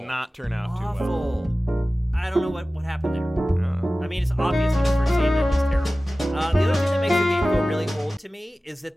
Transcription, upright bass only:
0.44 1.19 A#1 medium
1.23 1.33 C#2 soft
1.33 1.44 F2 medium
1.45 2.09 A#1 medium
2.13 2.45 D2 medium
2.47 3.32 D#2 medium
3.36 3.48 C3 medium
3.49 4.13 F2 medium
4.16 4.48 B1 medium
4.50 5.48 A#1 medium
5.51 6.49 C#2 medium
6.52 7.37 F#2 medium
7.41 7.53 G2 medium
7.53 8.17 G#2 medium

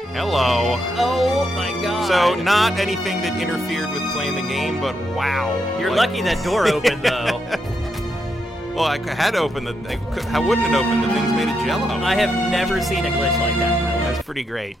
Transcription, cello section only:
0.04 0.44 G#4 medium
0.44 0.87 F#4 medium
0.87 1.30 G#4 medium
1.30 1.71 A#4 medium
1.70 2.10 F4 medium
2.10 2.49 G#4 medium
2.50 3.32 F#4 medium
3.31 3.75 D#4 medium
3.74 4.96 F#4 medium
4.96 5.76 A#4 medium
5.78 6.20 G#4 medium
6.20 6.64 F#4 medium
6.63 7.52 D#4 medium
7.54 9.83 F4 medium
10.26 11.05 A#3 loud
11.09 11.50 G#3 medium
11.50 11.70 A#3 medium
11.71 11.91 G#3 medium
11.91 12.74 F#3 loud
12.74 13.96 F3 loud
13.99 14.20 D#3 medium

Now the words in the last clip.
Hello. Oh my god. So not anything that interfered with playing the game, but wow. You're Like- lucky that door opened though. Well, I had to open the. I could- how wouldn't it open? The thing's made of Jello. I have never seen a glitch like that in my life. That's pretty great.